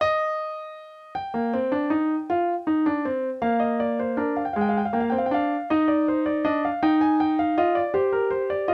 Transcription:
0.01 D#5
1.15 G5
1.34 A#3
1.54 C4
1.72 D4
1.90 D#4
2.30 F4
2.67 D#4
2.86 D4
3.05 C4
3.42 A#3 F5
3.60 D#5
3.80 D5
3.99 C5
4.17 D4 A#4
4.36 F5
4.45 G5
4.53 G#3 F5
4.61 G5
4.69 F5
4.77 G5
4.85 F5
4.93 A#3 G5
5.00 F5
5.10 C4 G5
5.18 F5
5.26 G5
5.31 D4 F5
5.70 D#4 D#5
5.88 D5
6.08 C5
6.26 D5
6.45 D4 D#5
6.65 F5
6.83 D#4 G5
7.01 G#5
7.20 G5
7.39 F5
7.58 F4 D#5
7.75 D5
7.94 G4 C5
8.13 A#4
8.31 C5
8.50 D5
8.68 F4 D#5

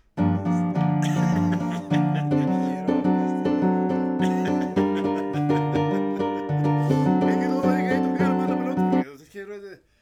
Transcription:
0.17 G2 F3 A#3 D4
0.45 F3 A#3 D4
0.75 D3 F3 A#3 D4
1.16 F3 A#3 D4
1.32 G2
1.60 F3 A#3 D4
1.90 D3 F3 A#3 D4
2.31 C4 D4 A4
2.47 F#3
2.87 C4 D4 A4
3.04 F#3 C4 D4 A4
3.45 C4 D4 A4
3.62 F#3
3.89 C4 D4 A4
4.19 F#3
4.47 C4 D4 A4
4.76 G3 D4 F4 A#4
5.04 D4 F4 A#4
5.33 D3
5.49 D4 F4 A#4
5.75 D4 F4 A#4
5.91 G3
6.19 D4 F4 A#4
6.49 D3
6.64 D4 F4 A#4
6.89 C4 D4 A4
7.06 F#3
7.21 C4 D4 A4
7.63 F#3 C4 D4 A4
7.90 C4 D4 A4
8.19 F#3 C4 D4 A4
8.47 C4 D4 A4
8.77 F#3
8.92 C4 D4 A4

